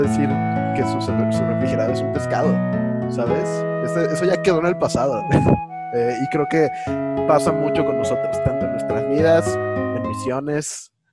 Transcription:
<<
  \new Staff \with { instrumentName = "Flute" } { \time 3/4 \key e \major \tempo 4 = 52 fis''4 e''4 dis''4 | dis''4 e''8 gis''8 fis''4 | \key cis \minor e''2 dis''4 | }
  \new Staff \with { instrumentName = "Nylon-string guitar" } { \time 3/4 \key e \major a,16 e16 cis'16 e'16 a,16 e16 c'16 fis'16 b,16 fis16 a16 fis'16 | <e gis gis'>2. | \key cis \minor cis16 gis'16 gis16 gis'16 cis'16 gis'16 gis16 gis'16 gis,16 fis'16 bis16 bis'16 | }
>>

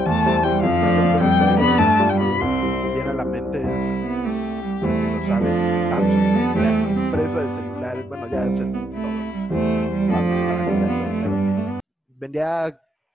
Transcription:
<<
  \new Staff \with { instrumentName = "Violin" } { \time 6/8 \key c \major \tempo 4. = 102 a''4 g''8 f''4. | g''4 b''8 a''8. g''16 b''8 | c'''4. r4. | e'4. g'4. |
e'4. d'4. | a'4. g'4. | d'4. d'8 e'8 f'8 | r4. e'4. |
c''4. a'8 g'8 f'8~ | f'4. d'4. | }
  \new Staff \with { instrumentName = "Grand piano" } { \time 6/8 \key c \major e,8 <g e' c''>8 <g e' c''>8 f,8 <a d' d''>8 <a d' d''>8 | f,8 <b d' d''>8 <b d' d''>8 g,8 <g f' d''>8 <g f' d''>8 | c,8 <g e' c''>8 <g e' c''>8 <g e' c''>8 <g e' c''>8 <g e' c''>8 | <c, g e' c''>2. |
<e, g e' c''>4. <f, a d' a'>4. | <f, g d' b'>4. <e, g e' c''>4. | <g, g d' d''>2. | <c, g e' c''>2. |
<e, g e' c''>4. <f, a d' a'>4. | <f, b d' g'>4. <g, b d' g'>4. | }
  \new Staff \with { instrumentName = "Cello" } { \time 6/8 \key c \major a4 g8 f4. | g4 b8 a8. g16 b8 | c'4. r4. | g4 b8 a4 g8 |
a4 g8 f4. | g4 b8 a8. g16 c'8 | b4. r4. | g4 b8 a4 g8 |
a4 g8 f4. | g8 b8 a8 g8. a16 b8 | }
>>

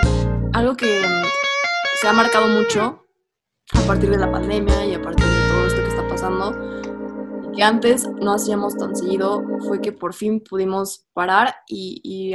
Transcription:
<<
  \new Staff \with { instrumentName = "Overdriven electric guitar" } { \time 12/8 \key bes \mixolydian \tempo 4. = 40 r4 des''16 f''16 des''16 des''16 f''16 des''16 bes'4 r2 r8 | bes'1. | }
  \new Staff \with { instrumentName = "Upright piano" } { \time 12/8 \key bes \mixolydian <d' aes' c''>8 r1 <dis' a' cis''>8 <dis' a' cis''>8 <dis' a' cis''>8 | <d' aes' c''>1. | }
  \new Staff \with { instrumentName = "Tonewheel organ" } { \time 12/8 \key bes \mixolydian <aes c' d' bes'>4 r2. r8 <a cis' dis' b'>4. | <aes c' d' bes'>1. | }
  \new Staff \with { instrumentName = "Fingered electric bass" } { \clef bass \time 12/8 \key bes \mixolydian bes,,4 r2. r8 b,,4. | bes,,1. | }
  \new DrumStaff \with { instrumentName = "Drums" } \drummode { \time 12/8 <cymc hh bd>4. r4. r4. <hh bd sn>4 <hh bd sn>8 | <cymc bd>4. r4. r4. r4. | }
>>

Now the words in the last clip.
algo que mm, se ha marcado mucho a partir de la pandemia y a partir de todo esto que está pasando y que antes no hacíamos tan seguido fue que por fin pudimos parar y, y